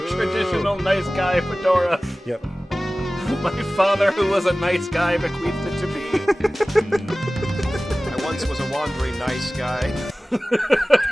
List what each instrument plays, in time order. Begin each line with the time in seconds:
Already playing: grand piano G#3 C4 D4 G5
0.00 lead electric guitar G#4
0.10 slap bass F1
0.24 slap bass F2
0.52 slap bass G1, lead electric guitar F4
0.79 slap bass G1, lead electric guitar G#4
1.05 slap bass F1, grand piano G#3 C4 D4 F#4
1.14 grand piano G5
1.33 slap bass F1
1.50 lead electric guitar G4
1.62 muted slap bass stroke
1.75 slap bass F2
2.03 slap bass C2
2.43 slap bass F1
2.70 slap bass G#1, grand piano A#3 C4 D#4 F#4, lead electric guitar F#4
2.98 slap bass F1
3.09 lead electric guitar F4
3.25 slap bass G1, grand piano B3 D4 F4 G#4, lead electric guitar G#4
3.53 slap bass G1
3.81 lead electric guitar G4, muted slap bass stroke
3.95 slap bass G2
4.11 lead electric guitar F4
4.21 slap bass D2
4.50 slap bass G1
4.64 slap bass G2
4.91 slap bass G#1, lead electric guitar D#4
5.18 slap bass F1, lead electric guitar G4
5.43 slap bass G1, grand piano A#3 D4 D#4 G4
5.72 slap bass G1
6.00 muted slap bass stroke
6.13 slap bass G2
6.40 slap bass D2
6.54 snare
6.67 slap bass G1, snare
6.81 slap bass G2, high tom
6.95 high tom
7.08 lead electric guitar C5, mid tom
7.23 mid tom
7.36 slap bass A#1, floor tom
7.49 floor tom
7.63 slap bass F1, grand piano G#3 C4 D4 G4, lead electric guitar D5, kick, closed hi-hat
7.78 snare, closed hi-hat
7.90 slap bass F1, kick, snare, closed hi-hat
8.04 lead electric guitar C5, closed hi-hat
8.18 lead electric guitar C5, muted slap bass stroke, snare
8.32 slap bass F2, closed hi-hat
8.45 kick, closed hi-hat
8.59 slap bass C2, snare, closed hi-hat
8.73 lead electric guitar A#4, closed hi-hat
8.86 slap bass F1, closed hi-hat
9.00 slap bass F2, kick, closed hi-hat
9.14 closed hi-hat
9.27 slap bass G1, lead electric guitar C5, snare
9.41 closed hi-hat
9.54 slap bass G1, closed hi-hat
9.68 closed hi-hat
9.81 slap bass F1, grand piano G#3 C4 D4 F4, lead electric guitar D5, kick, closed hi-hat
9.97 snare, closed hi-hat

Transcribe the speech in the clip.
traditional nice guy fedora. Yep. My father, who was a nice guy, bequeathed it to me. I once was a wandering nice guy.